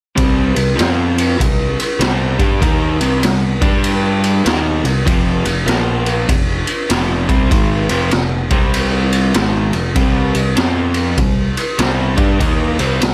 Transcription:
0.16 C2 C3 G3 C4, kick, ride
0.55 C2 C3 G3, ride
0.76 F2 F3 C4 F4, ride
0.80 snare
1.18 ride
1.38 C2 C3 G3, kick, ride
1.80 ride
1.99 C2 C3 G3 C4, snare, ride
2.39 G2 G3 D4 G4, kick, ride
2.61 D#2 D#3 A#3 D#4, kick, ride
3.00 C2 C3 G3 C4, ride
3.23 C2 C3 G3, snare, ride
3.62 G2 G3 D4 G4, kick, ride
3.84 ride
4.24 ride
4.44 D#2 D#3 A#3 D#4, snare, ride
4.84 C2 C3 G3, ride
5.06 F1 F2 C3 F3, kick, ride
5.45 F1 F2 C3, ride
5.66 A#1 A#2 F3 A#3, snare, ride
6.06 ride
6.28 F1 F2 C3, kick, ride
6.67 ride
6.90 F1 F2 C3 F3, snare, ride
7.28 C2 C3 G3 C4, kick, ride
7.51 G#1 G#2 D#3 G#3, kick, ride
7.89 F1 F2 C3 F3, ride
8.11 F1 F2 C3, snare, ride
8.50 C2 C3 G3 C4, kick, ride
8.74 ride
9.12 ride
9.34 G#1 G#2 D#3 G#3, snare, ride
9.73 F1 F2 C3, ride
9.95 C2 C3 G3 C4, kick, ride
10.34 C2 C3 G3, ride
10.56 F2 F3 C4 F4, snare, ride
10.94 ride
11.17 C2 C3 G3, kick, ride
11.57 ride
11.78 C2 C3 G3 C4, snare, ride
12.17 G2 G3 D4 G4, kick, ride
12.40 D#2 D#3 A#3 D#4, kick, ride
12.79 C2 C3 G3 C4, ride
13.01 C2 C3 G3, snare, ride

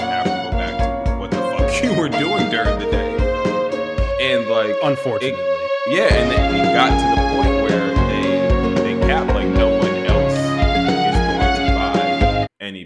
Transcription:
Already playing: A#1 F2
0.00 A#3 C#4 F4 C#5 F#5
0.24 A#3 C#4 F4 C#5, snare, closed hi-hat
0.52 A#3 C#4 F4 A#4 F5, kick, closed hi-hat
0.66 snare
0.79 A#3 C#4 F4 C#5, kick, closed hi-hat
1.06 A#3 C#4 F4 C#5, kick, closed hi-hat
1.32 A#3 C#4 F4 C5 C#5, snare, closed hi-hat
1.59 G#1 D#2 A#3 D#4 G#4 C5 C#5, kick, closed hi-hat
1.85 D#5, closed hi-hat
2.12 A#3 D#4 G#4 D#5 F5, closed hi-hat
2.38 A#3 D#4 G#4 A#4, snare, closed hi-hat
2.65 A#3 D#4 G#4 A#4 D#5, kick, closed hi-hat
2.78 A#4, snare
2.92 A#3 D#4 G#4 C5, kick, closed hi-hat
3.18 A#3 D#4 G#4 C5, kick, closed hi-hat
3.45 A#3 D#4 G#4 D#5, snare, closed hi-hat
3.71 A#3 D#4 G#4 C5 C#5, closed hi-hat
3.98 kick, crash
5.31 C#5
6.09 C#2 G#2 C#3 F3 G#3 C#4 F4 G#4 C#5 D#5, kick, crash
6.37 F4 G#4 C#5 F5, kick, ride
6.50 C#3 F3 G#3 C#4 G#4
6.64 F4 G#4 A#4, snare, ride
6.90 F3 G#3 C#4 F4 G#4 A#4 G#5, kick, ride
7.04 snare
7.16 F4 G#4 C#5, kick, ride
7.30 G#3 C#4 G#4
7.43 F4 G#4 C5 C#5, kick, ride
7.69 F3 G#3 C#4 F4 G#4 C5 D#5, snare, ride
7.96 F#2 C#3 F#3 A#3 C#4 F#4 A#4 C#5, kick, ride
8.23 C#5, ride
8.50 F#4 A#4 C5, kick, ride
8.63 F#2 C#3 F#3 A#3 C#4 F#4
8.76 F#4 A#4 C#5, snare, ride
9.01 F#3 A#3 C#4 F#4 A#4 C#5, kick, ride
9.16 snare
9.28 F#4 A#4 C5, kick, ride
9.41 F#3 A#3 C#4 F#4
9.56 F#4 A#4 C#5, kick, ride
9.82 F#3 A#3 C#4 F#4 A#4 C#5, snare, ride
10.08 C#2 G#2 C#3 F3 G#3 C#4 F4 G#4 C#5, kick, ride
10.35 D#5, ride
10.59 F4 G#4 D#5 F5, kick, ride
10.74 C#3 F3 G#3 C#4 G#4
10.86 F4 G#4 A#4 F#5, snare, ride
11.13 F3 G#3 C#4 F4 G#4 A#4 G#5, kick, ride
11.29 snare
11.38 F4 G#4 C#5 F#5, kick, ride
11.54 G#3 C#4 G#4
11.65 F4 G#4 C#5 F5, kick, ride
11.93 F3 G#3 C#4 F4 G#4 C#5 F5, snare, ride
12.19 G#2 D#3 G#3 C4 D#4 G#4 C5, kick, ride

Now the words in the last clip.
you have to go back to what the fuck you were doing during the day and like Unfortunately. yeah, and it- it got to the point where they they capped like no one else is going to buy any